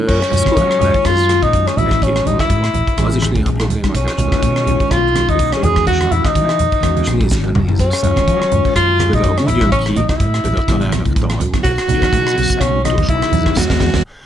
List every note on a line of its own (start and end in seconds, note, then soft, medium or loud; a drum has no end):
0.08 0.21 F#2 medium
0.08 1.07 C#4 loud
0.08 kick medium
0.08 crash medium
0.22 cross-stick medium
0.22 closed hi-hat soft
0.31 0.45 F#2 medium
0.31 0.72 D#3 medium
0.31 0.72 G#3 medium
0.31 0.72 C#4 medium
0.31 0.73 F4 medium
0.31 closed hi-hat medium
0.31 low conga medium
0.46 kick medium
0.46 cross-stick medium
0.46 closed hi-hat soft
0.46 high conga medium
0.57 0.79 F#3 medium
0.57 kick loud
0.57 closed hi-hat medium
0.71 cross-stick medium
0.80 0.94 F#2 medium
0.80 1.20 D#3 medium
0.80 1.20 G#3 medium
0.80 1.21 C#4 medium
0.80 1.21 F4 medium
0.80 closed hi-hat medium
0.80 low conga medium
0.94 kick medium
0.94 closed hi-hat soft
1.05 1.39 F#2 medium
1.05 1.44 F4 loud
1.05 kick medium
1.05 cross-stick medium
1.05 closed hi-hat medium
1.28 1.76 D#3 medium
1.28 1.77 G#3 medium
1.28 1.77 C#4 medium
1.28 1.78 F4 medium
1.28 cross-stick medium
1.28 closed hi-hat medium
1.42 1.53 A#2 medium
1.42 1.69 D#4 medium
1.42 kick medium
1.42 closed hi-hat soft
1.53 1.66 F#2 medium
1.53 kick medium
1.53 closed hi-hat medium
1.67 1.79 C#4 medium
1.67 cross-stick medium
1.67 closed hi-hat soft
1.77 2.22 A1 medium
1.77 2.56 D#3 medium
1.77 2.56 G#3 medium
1.77 2.56 C#4 medium
1.77 2.04 E4 medium
1.77 2.56 F#4 medium
1.77 closed hi-hat medium
1.77 high conga medium
1.77 low conga medium
1.91 kick medium
1.91 cross-stick medium
2.02 2.29 C#4 medium
2.02 kick medium
2.02 closed hi-hat medium
2.15 cross-stick medium
2.15 closed hi-hat soft
2.25 2.38 A1 medium
2.25 2.39 D#4 medium
2.25 closed hi-hat medium
2.25 low conga medium
2.39 3.32 E4 medium
2.39 kick medium
2.39 cross-stick medium
2.39 closed hi-hat soft
2.39 high conga medium
2.50 2.72 A2 medium
2.50 kick loud
2.50 closed hi-hat medium
2.63 cross-stick medium
2.63 closed hi-hat soft
2.74 2.86 A1 medium
2.74 closed hi-hat medium
2.74 low conga medium
2.87 muted fretless electric bass stroke soft
2.87 kick medium
2.87 closed hi-hat soft
2.97 3.32 A1 medium
2.97 3.65 E3 medium
2.97 3.65 G#3 medium
2.97 3.66 C#4 medium
2.97 3.66 G#4 medium
2.97 kick medium
2.97 cross-stick medium
2.97 closed hi-hat medium
3.12 closed hi-hat soft
3.22 cross-stick medium
3.22 closed hi-hat medium
3.22 high conga medium
3.35 3.45 C#2 medium
3.35 kick medium
3.35 closed hi-hat soft
3.46 3.68 A#1 medium
3.46 kick medium
3.46 closed hi-hat medium
3.59 cross-stick medium
3.59 closed hi-hat soft
3.70 closed hi-hat medium
3.70 high conga medium
3.70 low conga medium
3.83 3.95 D#3 medium
3.83 3.95 G#3 medium
3.83 3.95 C#4 medium
3.83 3.95 D#4 medium
3.83 kick medium
3.83 cross-stick medium
3.83 closed hi-hat soft
3.94 4.07 B1 medium
3.94 4.92 C#4 medium
3.94 kick medium
3.94 closed hi-hat medium
4.07 cross-stick medium
4.07 closed hi-hat soft
4.18 4.31 B1 medium
4.18 4.58 D#3 medium
4.18 4.58 G#3 medium
4.18 4.58 C#4 medium
4.18 4.59 F4 medium
4.18 closed hi-hat medium
4.18 low conga medium
4.32 muted fretless electric bass stroke soft
4.32 kick medium
4.32 cross-stick medium
4.32 closed hi-hat soft
4.32 high conga medium
4.42 4.65 B2 medium
4.42 kick loud
4.42 closed hi-hat medium
4.56 cross-stick medium
4.66 4.79 B1 medium
4.66 5.06 D#3 medium
4.66 5.07 G#3 medium
4.66 5.07 C#4 medium
4.66 5.07 F4 medium
4.66 closed hi-hat medium
4.66 low conga medium
4.80 kick medium
4.80 closed hi-hat soft
4.91 5.25 B1 medium
4.91 5.30 F4 loud
4.91 kick medium
4.91 cross-stick medium
4.91 closed hi-hat medium
5.14 5.61 D#3 medium
5.14 5.62 G#3 medium
5.14 5.62 C#4 medium
5.14 5.63 D#4 medium
5.14 cross-stick medium
5.14 closed hi-hat medium
5.14 high conga medium
5.29 5.38 D#2 medium
5.29 5.54 D#4 medium
5.29 kick medium
5.29 closed hi-hat soft
5.39 5.51 B1 medium
5.39 kick loud
5.39 closed hi-hat medium
5.52 5.65 C#4 medium
5.52 cross-stick medium
5.52 closed hi-hat soft
5.62 6.08 E2 medium
5.62 6.40 D#3 medium
5.62 6.41 G#3 medium
5.62 6.41 C#4 medium
5.62 6.41 F#4 medium
5.62 5.86 G#4 medium
5.62 closed hi-hat medium
5.62 high conga medium
5.62 low conga medium
5.76 kick medium
5.76 cross-stick medium
5.87 6.13 F#4 loud
5.87 kick medium
5.87 closed hi-hat medium
5.87 low conga medium
6.00 cross-stick medium
6.00 closed hi-hat soft
6.00 high conga medium
6.11 6.24 E2 medium
6.11 6.26 E4 medium
6.11 closed hi-hat medium
6.11 low conga medium
6.25 7.21 D#4 medium
6.25 kick medium
6.25 cross-stick medium
6.25 closed hi-hat soft
6.25 high conga medium
6.35 6.57 E3 medium
6.35 kick loud
6.35 closed hi-hat medium
6.49 cross-stick medium
6.49 closed hi-hat soft
6.59 6.72 E2 medium
6.59 closed hi-hat medium
6.59 low conga medium
6.72 muted fretless electric bass stroke soft
6.72 kick medium
6.72 closed hi-hat soft
6.82 7.05 E2 medium
6.82 7.50 D#3 medium
6.82 7.50 G#3 medium
6.82 7.51 C#4 medium
6.82 7.51 F#4 loud
6.82 kick medium
6.82 cross-stick medium
6.82 closed hi-hat medium
6.96 closed hi-hat soft
6.96 high conga medium
7.07 7.29 A#1 medium
7.07 cross-stick medium
7.07 closed hi-hat medium
7.07 high conga medium
7.21 kick medium
7.21 closed hi-hat soft
7.31 7.53 G#1 medium
7.31 kick loud
7.31 snare medium
7.44 high tom medium
7.55 7.78 F#1 medium
7.55 mid tom medium
7.55 high conga medium
7.55 low conga medium
7.68 7.79 D#3 medium
7.68 7.80 G#3 medium
7.68 7.80 C#4 medium
7.68 7.80 E4 medium
7.68 floor tom medium
7.79 7.92 F#2 medium
7.79 8.72 C#4 medium
7.79 kick medium
7.79 closed hi-hat medium
7.93 cross-stick medium
7.93 closed hi-hat soft
8.03 8.16 F#2 medium
8.03 8.43 D#3 medium
8.03 8.43 G#3 medium
8.03 8.43 C#4 medium
8.03 8.44 F4 medium
8.03 closed hi-hat medium
8.03 low conga medium
8.16 kick medium
8.16 cross-stick medium
8.16 closed hi-hat soft
8.16 high conga medium
8.27 8.50 F#3 medium
8.27 kick loud
8.27 closed hi-hat medium
8.42 cross-stick medium
8.51 8.64 F#2 medium
8.51 8.91 D#3 medium
8.51 8.91 G#3 medium
8.51 8.91 C#4 medium
8.51 8.91 F4 medium
8.51 closed hi-hat medium
8.51 low conga medium
8.65 muted fretless electric bass stroke soft
8.65 kick medium
8.65 closed hi-hat soft
8.76 9.10 F#2 medium
8.76 9.16 F4 loud
8.76 kick medium
8.76 cross-stick medium
8.76 closed hi-hat medium
9.00 9.47 D#3 medium
9.00 9.48 G#3 medium
9.00 9.48 C#4 medium
9.00 9.48 G#4 medium
9.00 cross-stick medium
9.00 closed hi-hat medium
9.00 high conga medium
9.13 9.23 A#2 medium
9.13 9.39 D#4 medium
9.13 kick medium
9.13 closed hi-hat soft
9.24 9.36 F#2 medium
9.24 kick medium
9.24 closed hi-hat medium
9.37 9.48 C#4 medium
9.37 cross-stick medium
9.37 closed hi-hat soft
9.46 9.93 A1 medium
9.46 10.25 C#3 medium
9.46 10.26 F#3 medium
9.46 10.26 B3 medium
9.46 9.71 E4 medium
9.46 10.26 E4 medium
9.46 closed hi-hat medium
9.46 low conga medium
9.61 kick medium
9.61 cross-stick medium
9.72 9.83 C#4 medium
9.72 kick medium
9.72 closed hi-hat medium
9.86 cross-stick medium
9.86 closed hi-hat soft
9.96 10.09 A1 medium
9.96 10.09 D#4 medium
9.96 closed hi-hat medium
9.96 low conga medium
10.09 11.02 E4 medium
10.09 kick medium
10.09 cross-stick medium
10.09 closed hi-hat soft
10.09 high conga medium
10.20 10.42 A2 medium
10.20 kick loud
10.20 closed hi-hat medium
10.34 cross-stick medium
10.34 closed hi-hat soft
10.44 10.56 A1 medium
10.44 closed hi-hat medium
10.44 low conga medium
10.57 muted fretless electric bass stroke soft
10.57 kick medium
10.57 closed hi-hat soft
10.67 11.02 A1 medium
10.67 11.35 C#3 medium
10.67 11.35 F#3 medium
10.67 11.35 B3 medium
10.67 11.36 E4 medium
10.67 kick medium
10.67 cross-stick medium
10.67 closed hi-hat medium
10.81 closed hi-hat soft
10.92 cross-stick medium
10.92 closed hi-hat medium
10.92 high conga medium
11.05 11.15 C#2 medium
11.05 kick medium
11.05 closed hi-hat soft
11.16 11.38 A1 medium
11.16 kick medium
11.16 closed hi-hat medium
11.29 cross-stick medium
11.29 closed hi-hat soft
11.40 closed hi-hat medium
11.40 high conga medium
11.40 low conga medium
11.53 11.64 C#3 medium
11.53 11.64 F#3 medium
11.53 11.64 B3 medium
11.53 11.65 E4 medium
11.53 kick medium
11.53 cross-stick medium
11.53 closed hi-hat soft
11.64 11.77 B1 medium
11.64 12.62 F#4 loud
11.64 kick medium
11.64 closed hi-hat medium
11.78 cross-stick medium
11.78 closed hi-hat soft
11.87 12.01 B1 medium
11.87 12.27 C#3 medium
11.87 12.27 F#3 medium
11.87 12.28 B3 medium
11.87 12.28 D#4 loud
11.87 closed hi-hat medium
11.87 low conga medium
12.02 kick medium
12.02 cross-stick medium
12.02 closed hi-hat soft
12.02 high conga medium
12.13 12.34 B2 medium
12.13 kick loud
12.13 closed hi-hat medium
12.27 cross-stick medium
12.36 12.49 B1 medium
12.36 12.75 C#3 medium
12.36 12.76 F#3 medium
12.36 12.76 B3 medium
12.36 12.76 F#4 loud
12.36 closed hi-hat medium
12.50 muted fretless electric bass stroke soft
12.50 kick medium
12.50 closed hi-hat soft
12.61 12.95 B1 medium
12.61 12.84 C#4 loud
12.61 kick medium
12.61 cross-stick medium
12.61 closed hi-hat medium
12.84 13.30 C#3 medium
12.84 13.31 F#3 medium
12.84 13.32 B3 medium
12.84 13.07 D#4 medium
12.84 13.33 D#4 medium
12.84 cross-stick medium
12.84 closed hi-hat medium
12.84 high conga medium
12.98 13.08 D#2 medium
12.98 kick medium
12.98 closed hi-hat soft
13.09 13.21 B1 medium
13.09 13.59 E4 medium
13.09 kick loud
13.09 closed hi-hat medium
13.22 cross-stick medium
13.22 closed hi-hat soft
13.32 13.54 E2 medium
13.32 13.56 C#3 medium
13.32 13.57 F#3 medium
13.32 13.56 B3 medium
13.32 13.57 D#4 medium
13.32 closed hi-hat medium
13.32 high conga medium
13.32 low conga medium
13.46 kick medium
13.46 cross-stick medium
13.56 13.67 E2 medium
13.56 13.66 E3 medium
13.56 13.66 G#3 medium
13.56 13.66 B3 medium
13.56 14.04 F#4 medium
13.56 kick medium
13.56 snare medium
13.56 high conga medium
13.70 13.78 E2 medium
13.70 13.77 E3 medium
13.70 13.77 G#3 medium
13.70 13.77 B3 medium
13.70 kick medium
13.70 snare medium
13.70 high conga medium
13.80 13.91 E2 medium
13.80 13.90 E3 loud
13.80 13.89 G#3 loud
13.80 13.89 B3 medium
13.80 kick medium
13.80 snare medium
13.80 high conga loud
13.94 14.02 E2 medium
13.94 14.01 E3 medium
13.94 14.01 G#3 medium
13.94 14.01 B3 medium
13.94 kick medium
13.94 snare medium
13.94 high conga loud